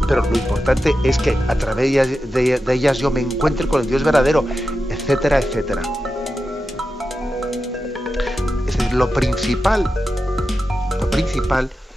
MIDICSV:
0, 0, Header, 1, 5, 480
1, 0, Start_track
1, 0, Key_signature, 6, "major"
1, 0, Tempo, 422535
1, 1835, Time_signature, 4, 2, 24, 8
1, 13123, End_track
2, 0, Start_track
2, 0, Title_t, "Synth bell"
2, 0, Program_c, 0, 98
2, 154, Note_on_c, 0, 77, 101
2, 196, Note_off_c, 0, 77, 0
2, 274, Note_on_c, 0, 71, 75
2, 316, Note_off_c, 0, 71, 0
2, 394, Note_on_c, 0, 78, 85
2, 498, Note_off_c, 0, 78, 0
2, 513, Note_on_c, 0, 71, 79
2, 583, Note_off_c, 0, 71, 0
2, 634, Note_on_c, 0, 71, 77
2, 738, Note_off_c, 0, 71, 0
2, 994, Note_on_c, 0, 83, 103
2, 1063, Note_off_c, 0, 83, 0
2, 1235, Note_on_c, 0, 77, 104
2, 1276, Note_off_c, 0, 77, 0
2, 1354, Note_on_c, 0, 71, 83
2, 1396, Note_off_c, 0, 71, 0
2, 1474, Note_on_c, 0, 78, 76
2, 1578, Note_off_c, 0, 78, 0
2, 1595, Note_on_c, 0, 71, 79
2, 1664, Note_off_c, 0, 71, 0
2, 1714, Note_on_c, 0, 71, 81
2, 1818, Note_off_c, 0, 71, 0
2, 5794, Note_on_c, 0, 73, 86
2, 5836, Note_off_c, 0, 73, 0
2, 5915, Note_on_c, 0, 68, 71
2, 5956, Note_off_c, 0, 68, 0
2, 6034, Note_on_c, 0, 75, 71
2, 6138, Note_off_c, 0, 75, 0
2, 6155, Note_on_c, 0, 68, 80
2, 6223, Note_off_c, 0, 68, 0
2, 6275, Note_on_c, 0, 68, 72
2, 6378, Note_off_c, 0, 68, 0
2, 6634, Note_on_c, 0, 80, 95
2, 6703, Note_off_c, 0, 80, 0
2, 6874, Note_on_c, 0, 73, 93
2, 6916, Note_off_c, 0, 73, 0
2, 6995, Note_on_c, 0, 68, 71
2, 7036, Note_off_c, 0, 68, 0
2, 7114, Note_on_c, 0, 75, 78
2, 7218, Note_off_c, 0, 75, 0
2, 7235, Note_on_c, 0, 68, 70
2, 7304, Note_off_c, 0, 68, 0
2, 7354, Note_on_c, 0, 68, 70
2, 7458, Note_off_c, 0, 68, 0
2, 7714, Note_on_c, 0, 83, 89
2, 7783, Note_off_c, 0, 83, 0
2, 7954, Note_on_c, 0, 77, 94
2, 7996, Note_off_c, 0, 77, 0
2, 8075, Note_on_c, 0, 71, 79
2, 8116, Note_off_c, 0, 71, 0
2, 8195, Note_on_c, 0, 78, 71
2, 8298, Note_off_c, 0, 78, 0
2, 8315, Note_on_c, 0, 71, 70
2, 8384, Note_off_c, 0, 71, 0
2, 8435, Note_on_c, 0, 71, 73
2, 8538, Note_off_c, 0, 71, 0
2, 8795, Note_on_c, 0, 71, 96
2, 8863, Note_off_c, 0, 71, 0
2, 8914, Note_on_c, 0, 71, 72
2, 8956, Note_off_c, 0, 71, 0
2, 9034, Note_on_c, 0, 83, 78
2, 9103, Note_off_c, 0, 83, 0
2, 9155, Note_on_c, 0, 70, 70
2, 9223, Note_off_c, 0, 70, 0
2, 9274, Note_on_c, 0, 71, 98
2, 9378, Note_off_c, 0, 71, 0
2, 9395, Note_on_c, 0, 78, 70
2, 9464, Note_off_c, 0, 78, 0
2, 9515, Note_on_c, 0, 66, 80
2, 9584, Note_off_c, 0, 66, 0
2, 9634, Note_on_c, 0, 66, 72
2, 9738, Note_off_c, 0, 66, 0
2, 9994, Note_on_c, 0, 78, 100
2, 10063, Note_off_c, 0, 78, 0
2, 10234, Note_on_c, 0, 70, 99
2, 10275, Note_off_c, 0, 70, 0
2, 10354, Note_on_c, 0, 66, 77
2, 10396, Note_off_c, 0, 66, 0
2, 10474, Note_on_c, 0, 73, 82
2, 10578, Note_off_c, 0, 73, 0
2, 10594, Note_on_c, 0, 66, 76
2, 10663, Note_off_c, 0, 66, 0
2, 10714, Note_on_c, 0, 66, 76
2, 10818, Note_off_c, 0, 66, 0
2, 11075, Note_on_c, 0, 78, 95
2, 11143, Note_off_c, 0, 78, 0
2, 11314, Note_on_c, 0, 70, 99
2, 11355, Note_off_c, 0, 70, 0
2, 11434, Note_on_c, 0, 66, 82
2, 11476, Note_off_c, 0, 66, 0
2, 11555, Note_on_c, 0, 73, 74
2, 11658, Note_off_c, 0, 73, 0
2, 11674, Note_on_c, 0, 66, 76
2, 11743, Note_off_c, 0, 66, 0
2, 11793, Note_on_c, 0, 66, 76
2, 11897, Note_off_c, 0, 66, 0
2, 12154, Note_on_c, 0, 78, 106
2, 12223, Note_off_c, 0, 78, 0
2, 12395, Note_on_c, 0, 70, 96
2, 12436, Note_off_c, 0, 70, 0
2, 12514, Note_on_c, 0, 66, 77
2, 12556, Note_off_c, 0, 66, 0
2, 12635, Note_on_c, 0, 73, 77
2, 12738, Note_off_c, 0, 73, 0
2, 12754, Note_on_c, 0, 66, 78
2, 12823, Note_off_c, 0, 66, 0
2, 12874, Note_on_c, 0, 66, 84
2, 12978, Note_off_c, 0, 66, 0
2, 13123, End_track
3, 0, Start_track
3, 0, Title_t, "Ambient pad"
3, 0, Program_c, 1, 92
3, 0, Note_on_c, 1, 63, 73
3, 0, Note_on_c, 1, 66, 73
3, 0, Note_on_c, 1, 71, 88
3, 1789, Note_off_c, 1, 66, 0
3, 1796, Note_off_c, 1, 63, 0
3, 1796, Note_off_c, 1, 71, 0
3, 1834, Note_on_c, 1, 73, 84
3, 1835, Note_on_c, 1, 58, 76
3, 1835, Note_on_c, 1, 65, 69
3, 1835, Note_on_c, 1, 66, 70
3, 5636, Note_off_c, 1, 65, 0
3, 5636, Note_off_c, 1, 73, 0
3, 5637, Note_off_c, 1, 58, 0
3, 5672, Note_on_c, 1, 59, 78
3, 5673, Note_on_c, 1, 68, 71
3, 5673, Note_on_c, 1, 75, 86
3, 7574, Note_off_c, 1, 59, 0
3, 7575, Note_off_c, 1, 68, 0
3, 7594, Note_on_c, 1, 59, 75
3, 8989, Note_off_c, 1, 66, 0
3, 9000, Note_off_c, 1, 75, 0
3, 9020, Note_off_c, 1, 59, 0
3, 13123, End_track
4, 0, Start_track
4, 0, Title_t, "Analog synth bass"
4, 0, Program_c, 2, 38
4, 0, Note_on_c, 2, 35, 93
4, 1811, Note_off_c, 2, 35, 0
4, 9516, Note_on_c, 2, 30, 89
4, 13123, Note_off_c, 2, 30, 0
4, 13123, End_track
5, 0, Start_track
5, 0, Title_t, "Drums"
5, 34, Note_on_c, 9, 42, 53
5, 34, Note_on_c, 9, 76, 83
5, 35, Note_on_c, 9, 36, 100
5, 147, Note_off_c, 9, 42, 0
5, 147, Note_off_c, 9, 76, 0
5, 149, Note_off_c, 9, 36, 0
5, 274, Note_on_c, 9, 42, 38
5, 387, Note_off_c, 9, 42, 0
5, 394, Note_on_c, 9, 38, 115
5, 394, Note_on_c, 9, 42, 79
5, 394, Note_on_c, 9, 76, 63
5, 395, Note_on_c, 9, 36, 116
5, 434, Note_off_c, 9, 42, 0
5, 434, Note_on_c, 9, 42, 66
5, 474, Note_off_c, 9, 42, 0
5, 474, Note_on_c, 9, 42, 53
5, 507, Note_off_c, 9, 38, 0
5, 507, Note_off_c, 9, 76, 0
5, 508, Note_off_c, 9, 36, 0
5, 514, Note_off_c, 9, 42, 0
5, 514, Note_on_c, 9, 42, 42
5, 554, Note_off_c, 9, 42, 0
5, 554, Note_on_c, 9, 42, 35
5, 573, Note_on_c, 9, 45, 95
5, 593, Note_off_c, 9, 42, 0
5, 593, Note_on_c, 9, 42, 29
5, 634, Note_off_c, 9, 42, 0
5, 634, Note_on_c, 9, 42, 53
5, 635, Note_on_c, 9, 36, 105
5, 687, Note_off_c, 9, 45, 0
5, 747, Note_off_c, 9, 42, 0
5, 749, Note_off_c, 9, 36, 0
5, 754, Note_on_c, 9, 42, 38
5, 754, Note_on_c, 9, 76, 56
5, 868, Note_off_c, 9, 42, 0
5, 868, Note_off_c, 9, 76, 0
5, 874, Note_on_c, 9, 42, 81
5, 875, Note_on_c, 9, 36, 106
5, 934, Note_off_c, 9, 42, 0
5, 934, Note_on_c, 9, 42, 56
5, 989, Note_off_c, 9, 36, 0
5, 1047, Note_off_c, 9, 42, 0
5, 1235, Note_on_c, 9, 36, 115
5, 1349, Note_off_c, 9, 36, 0
5, 1353, Note_on_c, 9, 38, 115
5, 1353, Note_on_c, 9, 42, 81
5, 1353, Note_on_c, 9, 76, 66
5, 1467, Note_off_c, 9, 38, 0
5, 1467, Note_off_c, 9, 42, 0
5, 1467, Note_off_c, 9, 76, 0
5, 1473, Note_on_c, 9, 42, 52
5, 1473, Note_on_c, 9, 45, 93
5, 1473, Note_on_c, 9, 76, 61
5, 1587, Note_off_c, 9, 42, 0
5, 1587, Note_off_c, 9, 45, 0
5, 1587, Note_off_c, 9, 76, 0
5, 1594, Note_on_c, 9, 45, 92
5, 1707, Note_off_c, 9, 45, 0
5, 1714, Note_on_c, 9, 42, 37
5, 1828, Note_off_c, 9, 42, 0
5, 1835, Note_on_c, 9, 42, 77
5, 1948, Note_off_c, 9, 42, 0
5, 1955, Note_on_c, 9, 42, 49
5, 1955, Note_on_c, 9, 76, 74
5, 2069, Note_off_c, 9, 42, 0
5, 2069, Note_off_c, 9, 76, 0
5, 2195, Note_on_c, 9, 42, 35
5, 2308, Note_off_c, 9, 42, 0
5, 2314, Note_on_c, 9, 42, 78
5, 2428, Note_off_c, 9, 42, 0
5, 2435, Note_on_c, 9, 42, 51
5, 2548, Note_off_c, 9, 42, 0
5, 2675, Note_on_c, 9, 42, 35
5, 2675, Note_on_c, 9, 76, 53
5, 2789, Note_off_c, 9, 42, 0
5, 2789, Note_off_c, 9, 76, 0
5, 2795, Note_on_c, 9, 42, 79
5, 2908, Note_off_c, 9, 42, 0
5, 2915, Note_on_c, 9, 42, 51
5, 3029, Note_off_c, 9, 42, 0
5, 3035, Note_on_c, 9, 76, 51
5, 3148, Note_off_c, 9, 76, 0
5, 3274, Note_on_c, 9, 42, 75
5, 3388, Note_off_c, 9, 42, 0
5, 3395, Note_on_c, 9, 42, 50
5, 3509, Note_off_c, 9, 42, 0
5, 3755, Note_on_c, 9, 42, 75
5, 3869, Note_off_c, 9, 42, 0
5, 3875, Note_on_c, 9, 42, 51
5, 3875, Note_on_c, 9, 76, 71
5, 3989, Note_off_c, 9, 42, 0
5, 3989, Note_off_c, 9, 76, 0
5, 4115, Note_on_c, 9, 42, 35
5, 4115, Note_on_c, 9, 76, 34
5, 4229, Note_off_c, 9, 42, 0
5, 4229, Note_off_c, 9, 76, 0
5, 4235, Note_on_c, 9, 42, 78
5, 4349, Note_off_c, 9, 42, 0
5, 4355, Note_on_c, 9, 42, 50
5, 4468, Note_off_c, 9, 42, 0
5, 4594, Note_on_c, 9, 42, 36
5, 4594, Note_on_c, 9, 76, 50
5, 4708, Note_off_c, 9, 42, 0
5, 4708, Note_off_c, 9, 76, 0
5, 4715, Note_on_c, 9, 42, 77
5, 4828, Note_off_c, 9, 42, 0
5, 4834, Note_on_c, 9, 42, 51
5, 4948, Note_off_c, 9, 42, 0
5, 5194, Note_on_c, 9, 42, 78
5, 5308, Note_off_c, 9, 42, 0
5, 5314, Note_on_c, 9, 42, 50
5, 5314, Note_on_c, 9, 76, 56
5, 5428, Note_off_c, 9, 42, 0
5, 5428, Note_off_c, 9, 76, 0
5, 5674, Note_on_c, 9, 42, 74
5, 5788, Note_off_c, 9, 42, 0
5, 5793, Note_on_c, 9, 42, 51
5, 5793, Note_on_c, 9, 76, 32
5, 5824, Note_off_c, 9, 76, 0
5, 5824, Note_on_c, 9, 76, 41
5, 5853, Note_off_c, 9, 76, 0
5, 5853, Note_on_c, 9, 76, 47
5, 5883, Note_off_c, 9, 76, 0
5, 5883, Note_on_c, 9, 76, 58
5, 5907, Note_off_c, 9, 42, 0
5, 5997, Note_off_c, 9, 76, 0
5, 6033, Note_on_c, 9, 42, 34
5, 6147, Note_off_c, 9, 42, 0
5, 6153, Note_on_c, 9, 42, 78
5, 6266, Note_off_c, 9, 42, 0
5, 6274, Note_on_c, 9, 42, 49
5, 6388, Note_off_c, 9, 42, 0
5, 6514, Note_on_c, 9, 42, 34
5, 6514, Note_on_c, 9, 76, 50
5, 6627, Note_off_c, 9, 42, 0
5, 6627, Note_off_c, 9, 76, 0
5, 6634, Note_on_c, 9, 42, 77
5, 6747, Note_off_c, 9, 42, 0
5, 6754, Note_on_c, 9, 42, 50
5, 6868, Note_off_c, 9, 42, 0
5, 6875, Note_on_c, 9, 76, 48
5, 6988, Note_off_c, 9, 76, 0
5, 7115, Note_on_c, 9, 42, 76
5, 7229, Note_off_c, 9, 42, 0
5, 7235, Note_on_c, 9, 42, 50
5, 7349, Note_off_c, 9, 42, 0
5, 7596, Note_on_c, 9, 42, 73
5, 7709, Note_off_c, 9, 42, 0
5, 7715, Note_on_c, 9, 42, 48
5, 7715, Note_on_c, 9, 76, 69
5, 7829, Note_off_c, 9, 42, 0
5, 7829, Note_off_c, 9, 76, 0
5, 7956, Note_on_c, 9, 42, 34
5, 7956, Note_on_c, 9, 76, 33
5, 8069, Note_off_c, 9, 42, 0
5, 8069, Note_off_c, 9, 76, 0
5, 8075, Note_on_c, 9, 42, 73
5, 8189, Note_off_c, 9, 42, 0
5, 8435, Note_on_c, 9, 42, 35
5, 8435, Note_on_c, 9, 76, 47
5, 8549, Note_off_c, 9, 42, 0
5, 8549, Note_off_c, 9, 76, 0
5, 8554, Note_on_c, 9, 42, 74
5, 8668, Note_off_c, 9, 42, 0
5, 8675, Note_on_c, 9, 42, 51
5, 8788, Note_off_c, 9, 42, 0
5, 9036, Note_on_c, 9, 37, 59
5, 9149, Note_off_c, 9, 37, 0
5, 9155, Note_on_c, 9, 37, 55
5, 9269, Note_off_c, 9, 37, 0
5, 9394, Note_on_c, 9, 37, 78
5, 9508, Note_off_c, 9, 37, 0
5, 9514, Note_on_c, 9, 42, 85
5, 9628, Note_off_c, 9, 42, 0
5, 9635, Note_on_c, 9, 42, 55
5, 9635, Note_on_c, 9, 76, 55
5, 9748, Note_off_c, 9, 42, 0
5, 9748, Note_off_c, 9, 76, 0
5, 9875, Note_on_c, 9, 36, 47
5, 9875, Note_on_c, 9, 42, 38
5, 9935, Note_off_c, 9, 36, 0
5, 9935, Note_on_c, 9, 36, 62
5, 9988, Note_off_c, 9, 42, 0
5, 9995, Note_on_c, 9, 38, 123
5, 9995, Note_on_c, 9, 42, 85
5, 9995, Note_on_c, 9, 76, 85
5, 9996, Note_off_c, 9, 36, 0
5, 9996, Note_on_c, 9, 36, 73
5, 10055, Note_off_c, 9, 36, 0
5, 10055, Note_on_c, 9, 36, 88
5, 10108, Note_off_c, 9, 38, 0
5, 10108, Note_off_c, 9, 42, 0
5, 10108, Note_off_c, 9, 76, 0
5, 10115, Note_on_c, 9, 42, 54
5, 10169, Note_off_c, 9, 36, 0
5, 10229, Note_off_c, 9, 42, 0
5, 10236, Note_on_c, 9, 45, 93
5, 10236, Note_on_c, 9, 76, 54
5, 10349, Note_off_c, 9, 45, 0
5, 10349, Note_off_c, 9, 76, 0
5, 10474, Note_on_c, 9, 42, 81
5, 10475, Note_on_c, 9, 36, 122
5, 10588, Note_off_c, 9, 42, 0
5, 10589, Note_off_c, 9, 36, 0
5, 10595, Note_on_c, 9, 42, 55
5, 10595, Note_on_c, 9, 76, 85
5, 10709, Note_off_c, 9, 42, 0
5, 10709, Note_off_c, 9, 76, 0
5, 10714, Note_on_c, 9, 38, 120
5, 10828, Note_off_c, 9, 38, 0
5, 10834, Note_on_c, 9, 76, 58
5, 10948, Note_off_c, 9, 76, 0
5, 10954, Note_on_c, 9, 42, 88
5, 10954, Note_on_c, 9, 45, 92
5, 11068, Note_off_c, 9, 42, 0
5, 11068, Note_off_c, 9, 45, 0
5, 11075, Note_on_c, 9, 42, 52
5, 11188, Note_off_c, 9, 42, 0
5, 11194, Note_on_c, 9, 76, 83
5, 11196, Note_on_c, 9, 36, 105
5, 11308, Note_off_c, 9, 76, 0
5, 11309, Note_off_c, 9, 36, 0
5, 11434, Note_on_c, 9, 42, 86
5, 11434, Note_on_c, 9, 76, 52
5, 11548, Note_off_c, 9, 42, 0
5, 11548, Note_off_c, 9, 76, 0
5, 11555, Note_on_c, 9, 42, 55
5, 11669, Note_off_c, 9, 42, 0
5, 11795, Note_on_c, 9, 36, 125
5, 11796, Note_on_c, 9, 42, 39
5, 11796, Note_on_c, 9, 76, 82
5, 11909, Note_off_c, 9, 36, 0
5, 11909, Note_off_c, 9, 42, 0
5, 11909, Note_off_c, 9, 76, 0
5, 11915, Note_on_c, 9, 38, 127
5, 11915, Note_on_c, 9, 42, 84
5, 12029, Note_off_c, 9, 38, 0
5, 12029, Note_off_c, 9, 42, 0
5, 12034, Note_on_c, 9, 42, 55
5, 12034, Note_on_c, 9, 76, 53
5, 12148, Note_off_c, 9, 42, 0
5, 12148, Note_off_c, 9, 76, 0
5, 12154, Note_on_c, 9, 45, 86
5, 12268, Note_off_c, 9, 45, 0
5, 12395, Note_on_c, 9, 42, 87
5, 12395, Note_on_c, 9, 76, 80
5, 12508, Note_off_c, 9, 42, 0
5, 12508, Note_off_c, 9, 76, 0
5, 12515, Note_on_c, 9, 42, 55
5, 12516, Note_on_c, 9, 36, 112
5, 12629, Note_off_c, 9, 36, 0
5, 12629, Note_off_c, 9, 42, 0
5, 12636, Note_on_c, 9, 38, 126
5, 12636, Note_on_c, 9, 76, 53
5, 12750, Note_off_c, 9, 38, 0
5, 12750, Note_off_c, 9, 76, 0
5, 12876, Note_on_c, 9, 42, 84
5, 12935, Note_on_c, 9, 76, 82
5, 12989, Note_off_c, 9, 42, 0
5, 12995, Note_on_c, 9, 42, 56
5, 12995, Note_on_c, 9, 45, 90
5, 13048, Note_off_c, 9, 76, 0
5, 13108, Note_off_c, 9, 42, 0
5, 13108, Note_off_c, 9, 45, 0
5, 13123, End_track
0, 0, End_of_file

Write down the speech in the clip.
pero lo importante es que a través de ellas yo me encuentre con el Dios verdadero, etcétera, etcétera. Es decir, lo principal, lo principal